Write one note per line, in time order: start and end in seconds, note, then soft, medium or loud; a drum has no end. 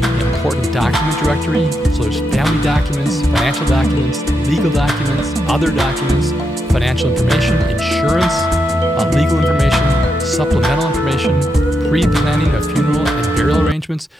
0.00 0.29 B1 medium
0.00 1.85 E3 medium
0.00 13.72 A3 medium
0.00 3.46 B3 medium
0.00 0.19 E4 medium
0.00 13.72 B4 medium
0.00 clap medium
0.00 mid tom medium
0.00 shaker medium
0.20 shaker soft
0.33 0.75 E2 medium
0.33 0.43 E5 medium
0.51 shaker medium
0.64 0.93 E4 medium
0.64 shaker medium
0.81 0.91 E2 medium
0.81 mid tom medium
0.81 shaker soft
0.94 1.04 A5 medium
0.94 kick loud
0.94 clap medium
1.11 shaker medium
1.24 1.66 E2 medium
1.24 1.41 E4 medium
1.24 shaker medium
1.42 shaker soft
1.55 1.65 B4 medium
1.55 mid tom medium
1.72 shaker medium
1.85 2.27 D2 medium
1.85 6.70 F3 medium
1.85 2.14 D4 medium
1.85 kick loud
1.85 shaker medium
2.02 shaker soft
2.15 2.32 A4 medium
2.32 2.71 A1 medium
2.32 mid tom medium
2.32 shaker medium
2.37 8.04 D4 medium
2.45 2.62 D4 medium
2.45 clap medium
2.45 shaker medium
2.63 shaker soft
2.76 3.18 D2 medium
2.76 2.86 D5 medium
2.76 kick loud
2.93 shaker medium
3.06 3.35 D4 medium
3.06 mid tom medium
3.06 shaker medium
3.23 3.34 D2 medium
3.23 shaker soft
3.36 3.46 F5 medium
3.36 kick medium
3.36 clap medium
3.54 shaker medium
3.67 4.09 D2 medium
3.67 3.83 D4 medium
3.67 shaker medium
3.84 mid tom medium
3.84 shaker soft
3.97 4.07 A4 medium
4.14 shaker medium
4.27 4.69 D2 medium
4.27 4.56 D4 loud
4.27 shaker medium
4.45 shaker soft
4.58 4.74 A4 medium
4.58 mid tom medium
4.75 5.14 A1 medium
4.75 kick loud
4.75 shaker medium
4.88 5.04 D4 medium
4.88 clap medium
4.88 shaker medium
5.06 shaker soft
5.18 5.60 D2 medium
5.18 5.28 D5 medium
5.36 mid tom medium
5.36 shaker medium
5.49 5.64 D4 medium
5.49 shaker medium
5.66 5.76 D2 medium
5.66 shaker soft
5.79 5.95 F4 medium
5.79 kick loud
5.79 clap medium
5.96 shaker medium
6.09 6.51 D2 medium
6.09 6.25 F4 medium
6.09 mid tom medium
6.09 shaker medium
6.27 shaker soft
6.40 6.55 F5 medium
6.57 shaker medium
6.70 7.12 E2 loud
6.70 11.55 E3 medium
6.70 6.99 E4 medium
6.70 kick loud
6.70 mid tom medium
6.70 shaker medium
6.87 shaker soft
7.00 7.16 B4 medium
7.17 7.56 B1 medium
7.17 darbuka ka soft
7.17 darbuka dum medium
7.17 shaker medium
7.30 7.47 E4 medium
7.30 7.75 D5 loud
7.30 clap medium
7.30 shaker medium
7.41 13.50 B3 medium
7.48 mid tom medium
7.48 shaker soft
7.60 8.02 E2 medium
7.60 7.71 E5 medium
7.60 kick loud
7.60 darbuka tek medium
7.78 9.08 E5 loud
7.78 shaker medium
7.91 8.20 E4 loud
7.91 shaker medium
8.08 8.19 E2 medium
8.08 shaker soft
8.21 8.31 A5 medium
8.21 kick medium
8.21 clap medium
8.21 mid tom medium
8.38 darbuka tek medium
8.38 darbuka dum medium
8.38 shaker medium
8.52 8.93 E2 medium
8.52 8.68 E4 medium
8.52 shaker medium
8.69 darbuka dum medium
8.69 shaker soft
8.82 8.92 B4 medium
8.99 mid tom medium
8.99 darbuka tek medium
8.99 shaker medium
9.12 9.54 E2 loud
9.12 9.41 E4 loud
9.12 10.05 E5 loud
9.12 shaker soft
9.29 shaker soft
9.43 9.59 B4 medium
9.59 9.99 B1 medium
9.59 kick medium
9.59 darbuka ka soft
9.59 darbuka dum medium
9.59 shaker medium
9.73 9.89 E4 medium
9.73 clap medium
9.73 mid tom medium
9.73 shaker medium
9.90 darbuka tek soft
9.90 shaker soft
10.03 10.45 E2 medium
10.03 10.13 B4 loud
10.03 10.13 E5 medium
10.03 darbuka tek medium
10.11 10.21 A4 medium
10.20 10.94 B4 loud
10.20 shaker medium
10.33 10.62 E4 medium
10.33 shaker medium
10.51 10.61 E2 medium
10.51 mid tom medium
10.51 shaker soft
10.64 10.74 A5 medium
10.64 kick loud
10.64 clap medium
10.81 darbuka ka soft
10.81 shaker medium
10.94 11.36 E2 medium
10.94 11.10 E4 medium
10.94 11.26 A4 medium
10.94 shaker medium
11.11 darbuka tek medium
11.11 shaker soft
11.24 11.34 B4 medium
11.24 mid tom medium
11.24 darbuka dum medium
11.41 darbuka ka soft
11.41 shaker medium
11.54 11.96 D2 loud
11.54 13.72 F3 medium
11.54 11.84 D4 medium
11.54 12.05 B4 medium
11.54 kick loud
11.54 shaker soft
11.72 shaker soft
11.85 12.01 A4 medium
12.02 12.41 A1 loud
12.02 13.72 D4 medium
12.02 12.46 A4 medium
12.02 mid tom medium
12.02 darbuka ka soft
12.02 darbuka dum medium
12.02 shaker medium
12.15 12.32 D4 medium
12.15 clap medium
12.15 shaker medium
12.33 shaker soft
12.45 12.87 D2 medium
12.45 12.78 G#4 medium
12.45 12.55 D5 medium
12.45 kick loud
12.45 darbuka tek medium
12.63 shaker medium
12.76 13.05 D4 loud
12.76 13.72 A4 medium
12.76 mid tom medium
12.76 shaker medium
12.93 13.03 D2 medium
12.93 shaker soft
13.06 13.16 F5 medium
13.06 kick medium
13.06 clap medium
13.23 darbuka tek medium
13.23 darbuka dum medium
13.23 shaker medium
13.36 13.72 D2 medium
13.36 13.53 D4 medium
13.36 shaker medium
13.54 mid tom medium
13.54 darbuka dum medium
13.54 shaker soft
13.66 13.72 A4 medium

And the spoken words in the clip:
important document directory. So there's family documents, financial documents, legal documents, other documents, financial information, insurance, uh, legal information, supplemental information, pre-planning of funeral and burial arrangements.